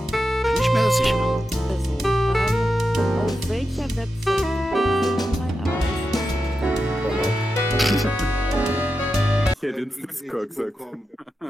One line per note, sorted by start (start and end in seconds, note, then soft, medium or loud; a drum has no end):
0.08 0.55 C2 medium
0.08 ride medium
0.13 0.42 A4 medium
0.44 0.61 A#4 medium
0.56 1.03 A#1 medium
0.56 1.38 C5 loud
0.56 hi-hat pedal soft
0.56 ride medium
1.04 1.50 A1 medium
1.04 1.34 F3 soft
1.04 1.34 A3 soft
1.04 1.34 C4 soft
1.04 1.34 D#4 soft
1.04 1.34 G4 medium
1.04 ride medium
1.52 1.98 C2 medium
1.52 2.01 F3 medium
1.52 2.00 C4 medium
1.52 2.01 D#4 medium
1.52 2.00 A4 medium
1.52 hi-hat pedal medium
1.52 ride medium
1.84 ride soft
2.00 2.46 A#1 medium
2.00 ride medium
2.04 2.32 G4 medium
2.35 2.54 A4 loud
2.47 2.93 A1 medium
2.47 hi-hat pedal soft
2.47 ride medium
2.53 3.30 A#4 medium
2.80 ride soft
2.95 3.41 G1 medium
2.95 3.25 F3 medium
2.95 3.25 A#3 medium
2.95 3.25 C4 medium
2.95 3.26 D4 medium
2.95 3.26 G4 medium
2.95 ride medium
3.27 snare soft
3.42 3.89 F1 medium
3.42 hi-hat pedal soft
3.42 ride medium
3.90 4.37 A1 medium
3.90 ride medium
4.22 ride soft
4.27 4.44 G4 loud
4.38 4.68 C#2 medium
4.38 hi-hat pedal medium
4.38 ride medium
4.43 4.73 E4 medium
4.70 5.31 B3 medium
4.70 5.31 C#4 medium
4.70 5.31 E4 medium
4.70 5.31 G4 medium
4.70 5.31 F#5 medium
4.70 muted upright bass stroke soft
4.74 5.17 G4 loud
4.85 5.31 F#2 medium
5.02 snare medium
5.18 snare medium
5.32 5.79 E2 medium
5.32 floor tom medium
5.32 hi-hat pedal medium
5.49 floor tom medium
5.64 6.25 D3 medium
5.64 6.11 E3 medium
5.64 6.25 F#3 medium
5.64 6.11 A3 medium
5.64 6.25 C#4 medium
5.64 6.11 C#4 medium
5.64 6.25 E4 medium
5.64 6.10 F#4 medium
5.64 floor tom medium
5.81 6.27 D2 medium
5.81 kick medium
5.81 crash medium
6.13 6.59 F#3 medium
6.13 6.58 C#4 medium
6.13 6.59 E4 medium
6.13 6.59 A4 medium
6.13 snare medium
6.13 ride medium
6.28 6.75 C#2 medium
6.28 hi-hat pedal medium
6.61 7.21 D3 medium
6.61 7.10 E3 medium
6.61 7.21 A3 medium
6.61 7.09 A3 medium
6.61 7.21 C#4 medium
6.61 7.08 C#4 medium
6.61 7.21 E4 medium
6.61 7.21 F#4 medium
6.61 7.09 F#4 medium
6.76 7.22 B1 medium
6.76 ride medium
7.09 7.53 F#3 medium
7.09 7.53 C#4 medium
7.09 7.53 E4 medium
7.09 7.53 A4 medium
7.23 7.70 A1 medium
7.23 hi-hat pedal soft
7.23 ride medium
7.56 8.01 G#3 medium
7.56 8.01 D4 medium
7.56 8.01 F#4 medium
7.56 8.00 B4 loud
7.56 ride soft
7.71 8.17 G#1 medium
7.71 8.01 G#3 medium
7.71 8.01 B3 medium
7.71 8.01 D4 soft
7.71 8.01 F#4 medium
7.71 8.01 G#4 medium
7.71 ride medium
8.04 8.51 B3 medium
8.04 8.51 F#4 medium
8.04 8.50 G#4 medium
8.04 8.52 C#5 medium
8.19 8.65 F#1 medium
8.19 hi-hat pedal soft
8.19 ride medium
8.51 8.65 G#3 medium
8.51 8.97 B3 medium
8.51 8.66 B3 medium
8.51 8.66 C#4 medium
8.51 8.66 D4 medium
8.51 8.97 F4 medium
8.51 8.97 G#4 medium
8.51 8.66 G#4 medium
8.51 8.99 D5 loud
8.51 ride soft
8.66 9.13 F1 medium
8.66 ride medium
8.98 9.11 B3 medium
8.98 9.12 F4 medium
8.98 9.12 G#4 medium
8.98 9.13 C#5 medium
9.13 9.54 G#1 medium
9.13 9.44 B3 medium
9.13 9.44 F4 medium
9.13 9.44 G#4 medium
9.13 9.44 D5 loud
9.13 hi-hat pedal medium
9.13 ride medium
9.45 9.54 A3 medium
9.45 9.54 E4 medium
9.45 9.54 F#4 medium
9.45 9.54 C#5 loud
9.45 kick medium
9.45 crash medium